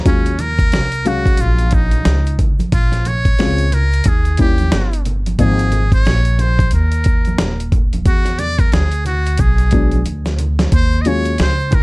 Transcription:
0.05 upright bass D#2, upright piano F#3 G#3 C#4 F4, muted trumpet C#4, kick, closed hi-hat, shaker
0.25 closed hi-hat, shaker
0.39 muted trumpet A#4, closed hi-hat, high conga, low conga, shaker
0.58 kick, closed hi-hat, shaker
0.72 upright bass C2, snare, closed hi-hat, shaker
0.92 closed hi-hat, shaker
1.05 upright piano F#3 G#3 C#4 F5, muted trumpet F#4, closed hi-hat, low conga, shaker
1.25 kick, closed hi-hat, shaker
1.37 upright bass A#1, muted trumpet F4, closed hi-hat, shaker
1.58 closed hi-hat, shaker
1.71 muted trumpet D#4, kick, closed hi-hat, shaker
1.91 closed hi-hat, high conga, shaker
2.05 upright bass C#2, snare, closed hi-hat, shaker
2.26 closed hi-hat, shaker
2.39 kick, closed hi-hat, low conga, shaker
2.59 muted upright bass stroke, closed hi-hat, high conga, shaker
2.72 upright bass A#1, muted trumpet F4, kick, closed hi-hat, shaker
2.92 snare, closed hi-hat, shaker
3.05 muted trumpet C#5, closed hi-hat, high conga, low conga, shaker
3.25 kick, closed hi-hat, shaker
3.39 upright bass C#2, upright piano G#3 C4 C#4 F4, snare, closed hi-hat, shaker
3.58 closed hi-hat, shaker
3.72 muted trumpet A#4, closed hi-hat, low conga, shaker
3.92 closed hi-hat, shaker
4.04 upright bass D#2, kick, closed hi-hat, shaker
4.08 muted trumpet G#4
4.25 closed hi-hat, shaker
4.37 upright piano G3 A#3 C#4 E4, muted trumpet G4, kick, closed hi-hat, shaker
4.58 closed hi-hat, high conga, shaker
4.72 upright bass G1, snare, closed hi-hat, shaker
4.93 closed hi-hat, shaker
5.05 closed hi-hat, low conga, shaker
5.26 closed hi-hat, high conga, shaker
5.39 upright bass G#1, upright piano F3 A#3 C4 D#4, muted trumpet G#4, kick, closed hi-hat, shaker
5.59 closed hi-hat, shaker
5.72 closed hi-hat, high conga, low conga, shaker
5.92 muted trumpet C#5, kick, closed hi-hat, shaker
6.05 upright bass A#1, snare, closed hi-hat, shaker
6.25 closed hi-hat, shaker
6.38 muted trumpet C5, closed hi-hat, low conga, shaker
6.59 kick, closed hi-hat, shaker
6.71 upright bass D#2, muted trumpet A#4, closed hi-hat, shaker
6.92 closed hi-hat, shaker
7.04 kick, closed hi-hat, shaker
7.25 closed hi-hat, high conga, shaker
7.38 upright bass D#1, snare, closed hi-hat, shaker
7.60 closed hi-hat, shaker
7.72 kick, closed hi-hat, low conga, shaker
7.93 closed hi-hat, high conga, shaker
8.05 upright bass E2, muted trumpet F#4, kick, closed hi-hat, shaker
8.25 snare, closed hi-hat, shaker
8.39 muted trumpet D5, closed hi-hat, high conga, low conga, shaker
8.59 muted trumpet A#4, kick, closed hi-hat, shaker
8.72 upright bass D2, muted trumpet G#4, snare, closed hi-hat, shaker
8.92 closed hi-hat, shaker
9.05 muted trumpet F#4, closed hi-hat, low conga, shaker
9.25 closed hi-hat, shaker
9.38 upright bass B1, muted trumpet G#4, kick, closed hi-hat, shaker
9.58 closed hi-hat, shaker
9.71 upright piano F#3 G#3 B3 D4, kick, closed hi-hat, shaker
9.91 closed hi-hat, high conga, shaker
10.05 upright bass D2, closed hi-hat, shaker
10.26 snare, closed hi-hat, shaker
10.39 closed hi-hat, low conga, shaker
10.59 snare, closed hi-hat, high conga, shaker
10.72 upright bass D#2, muted trumpet C5, kick, closed hi-hat, shaker
10.92 shaker
11.02 upright piano F#3, muted trumpet D#5, closed hi-hat, low conga, shaker
11.06 upright piano G#3 C#4 F4, muted trumpet C#5
11.25 closed hi-hat, shaker
11.38 upright bass C#2, muted trumpet C5, snare, closed hi-hat, shaker
11.60 shaker
11.71 muted trumpet A#4, kick, closed hi-hat, low conga, shaker

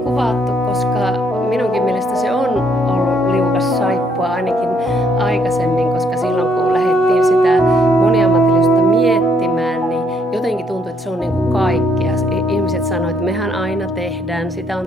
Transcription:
0.06 grand piano B1, bassoon B3
0.49 grand piano D#4
0.92 grand piano B4
1.32 bassoon A3, grand piano D#5
1.73 bassoon B3, grand piano A5
2.15 grand piano D#5
2.55 grand piano B1, bassoon C#4
2.96 grand piano E4
3.34 grand piano B4
3.72 bassoon B3, grand piano E5
4.09 grand piano G5
4.46 bassoon A#3, grand piano E5
4.86 grand piano B1, bassoon B3
5.30 grand piano D#4
5.77 grand piano B4
6.23 bassoon F#4, grand piano D#5
6.67 grand piano F#5
7.11 grand piano D#5
7.58 grand piano B1, bassoon E4
8.09 grand piano E4
8.62 grand piano B4
9.19 bassoon B3, grand piano E5
9.82 grand piano G#5
10.53 grand piano E5
11.19 grand piano B1, bassoon D#4
11.30 grand piano F#2
11.38 grand piano F#3
11.46 grand piano B3
11.53 grand piano D#4
11.62 grand piano F#4

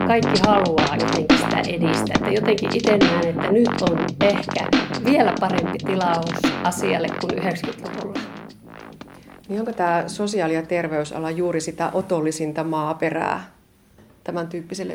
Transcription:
Already playing: wobble bass F#1
0.23 closed hi-hat
0.36 closed hi-hat, shaker
0.44 kick, closed hi-hat
0.66 closed hi-hat
0.78 kick, snare
0.87 wobble bass A1, closed hi-hat
1.00 shaker
1.08 closed hi-hat
1.13 closed hi-hat
1.15 closed hi-hat
1.30 snare, closed hi-hat
1.51 closed hi-hat
1.64 shaker
1.94 closed hi-hat
2.07 closed hi-hat
2.15 wobble bass F#1, kick, closed hi-hat
2.36 closed hi-hat
2.58 closed hi-hat
2.71 shaker
2.80 closed hi-hat
2.84 closed hi-hat
2.87 closed hi-hat
3.01 wobble bass F#1, snare, closed hi-hat
3.23 closed hi-hat
3.65 closed hi-hat
3.78 closed hi-hat, shaker
3.87 kick, closed hi-hat
4.08 closed hi-hat
4.21 kick, snare
4.30 wobble bass F#1, closed hi-hat
4.43 shaker
4.51 closed hi-hat
4.55 closed hi-hat
4.58 closed hi-hat
4.73 snare, closed hi-hat
4.94 closed hi-hat, shaker
5.07 shaker
5.15 wobble bass F#1
5.37 closed hi-hat
5.50 closed hi-hat
5.58 wobble bass F#1, kick, closed hi-hat
5.80 closed hi-hat
6.01 closed hi-hat
6.14 shaker
6.22 closed hi-hat
6.27 closed hi-hat
6.29 closed hi-hat
6.44 wobble bass F#1, snare, closed hi-hat
6.65 closed hi-hat
7.08 closed hi-hat
7.21 closed hi-hat, shaker
7.29 kick, closed hi-hat
7.51 closed hi-hat
7.64 kick, snare
7.72 wobble bass A1, closed hi-hat
7.85 shaker
7.94 closed hi-hat
7.98 closed hi-hat
8.01 closed hi-hat
8.15 snare, closed hi-hat
8.37 closed hi-hat
8.50 shaker
8.80 closed hi-hat
8.93 closed hi-hat
9.01 wobble bass F#1, kick, closed hi-hat
9.23 closed hi-hat
9.44 closed hi-hat
9.57 shaker
9.66 closed hi-hat
9.70 closed hi-hat
9.73 closed hi-hat
9.87 wobble bass F#1, snare, closed hi-hat
10.08 closed hi-hat
10.51 closed hi-hat
10.64 closed hi-hat, shaker
10.73 kick, closed hi-hat
10.94 closed hi-hat
11.07 kick, snare
11.15 wobble bass F#2, closed hi-hat
11.28 shaker
11.37 kick, closed hi-hat
11.41 closed hi-hat
11.44 closed hi-hat
11.58 snare, closed hi-hat
11.80 closed hi-hat, shaker
11.92 shaker
12.01 wobble bass C#2
12.23 closed hi-hat
12.35 closed hi-hat

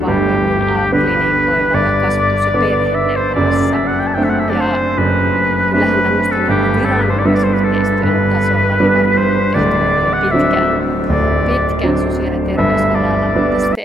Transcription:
Already playing: grand piano D3
0.07 grand piano G1 G2, oboe G4
0.92 grand piano D3 B3 D4, oboe B4
1.74 grand piano G1 G2, oboe D5
2.54 grand piano D3 B3 D4
2.95 oboe E5
3.16 oboe C5
3.34 grand piano F#1 F#2, oboe D5
3.74 oboe E5
3.87 oboe F#5
4.00 oboe G5
4.07 oboe A5
4.14 grand piano A3 C4 D4, oboe G5
4.24 oboe E5
4.30 oboe F#5
4.39 oboe E5
4.50 oboe D5
4.60 oboe C5
4.97 grand piano F#1 F#2, oboe B4
5.74 grand piano A3 C4 D4, oboe B4
6.31 oboe A4
6.48 grand piano G1 G2, oboe G4
6.85 oboe A4
7.01 oboe B4
7.10 oboe C5
7.19 oboe D5
7.25 grand piano G3 B3 D4, oboe E5
7.35 oboe D5
7.44 oboe C5
7.54 oboe B4
7.64 oboe A4
8.03 grand piano G1 G2, oboe B4
8.80 grand piano G3 B3 D4
9.18 oboe C5
9.54 grand piano D1 D2, oboe D5
10.13 oboe F#5
10.31 grand piano F#3 C4 D4, oboe E5
11.09 grand piano D1 D2, oboe D5
11.84 grand piano F#3 C4 D4
12.57 grand piano G1 G2, oboe E5
12.95 oboe D5
13.36 grand piano G3 B3 D4

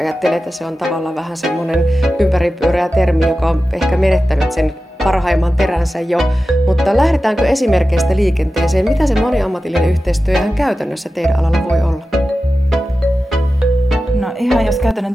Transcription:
0.11 marimba F#5
0.25 synth stab C4 D#4 F#4 G#4, marimba D#5
0.84 synth stab C4 D#4 F#4 G#4, marimba C5
1.43 synth stab C4 D#4 F#4 G#4
1.74 sub bass C#2, marimba B4
2.03 synth stab B3 C#4 E4 G#4, marimba C#5
2.19 sub bass C#2, marimba C#5
2.62 sub bass B1, synth stab B3 C#4 E4 G#4, marimba C#5
2.92 sub bass C#2, marimba E5
3.21 synth stab B3 C#4 E4 G#4, marimba E5
3.38 sub bass B1
3.81 sub bass C#2, synth stab B3 C#4 E4 G#4
4.11 sub bass B1, marimba D#5
4.40 synth stab B3 D#4 F#4 A4, marimba F#5
4.57 sub bass A1, marimba D#5
5.00 sub bass F#1, synth stab B3 D#4 F#4 A4, marimba F#5
5.30 sub bass B1, marimba D#5
5.59 synth stab B3 D#4 F#4 G#4, marimba F#5
5.76 sub bass B1
6.19 sub bass B1, synth stab B3 D#4 F#4 B4, marimba D#5
6.49 sub bass C#2, marimba B4
6.78 synth stab B3 C#4 E4 G#4, marimba C#5
6.94 sub bass C#2, marimba C#5
7.38 sub bass B1, synth stab B3 C#4 E4 G#4, marimba C#5
7.68 sub bass C#2, marimba E5
7.97 synth stab B3 C#4 E4 G#4, marimba E5
8.13 sub bass B1
8.56 sub bass C#2, synth stab B3 C#4 E4 G#4
8.87 sub bass G#1, marimba D#5
9.16 synth stab C4 D#4 F#4 G#4, marimba F#5
9.32 sub bass F#1, marimba D#5
9.75 sub bass D#2, synth stab C4 D#4 F#4 G#4, marimba C5
10.05 sub bass G#1
10.34 synth stab C4 D#4 F#4 G#4
10.51 sub bass G#1
11.24 sub bass C#2, marimba E5
11.53 synth stab G#3 B3 C#4 E4 G#4
11.70 sub bass C#2, marimba E5
12.13 sub bass B1, synth stab G#3 B3 C#4 E4 G#4, marimba C#5
12.29 marimba C#5
12.43 sub bass C#2
12.72 synth stab G#3 B3 C#4 E4 B4, marimba E5
12.88 sub bass B1
13.02 marimba C#5
13.31 sub bass C#2, synth stab G#3 B3 C#4 E4 B4
13.62 sub bass B1, marimba B4
13.91 synth stab A3 B3 D#4 F#4 A4
14.07 sub bass A1, marimba B4
14.50 sub bass F#1, synth stab A3 B3 D#4 F#4 A4, marimba C#5
14.67 marimba B4
14.81 sub bass B1

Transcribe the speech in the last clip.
ajattelen, että se on tavallaan vähän semmoinen ympäripyöreä termi, joka on ehkä menettänyt sen parhaimman teränsä jo. Mutta lähdetäänkö esimerkkeistä liikenteeseen? Mitä se moniammatillinen yhteistyö ihan käytännössä teidän alalla voi olla? No ihan jos käytännön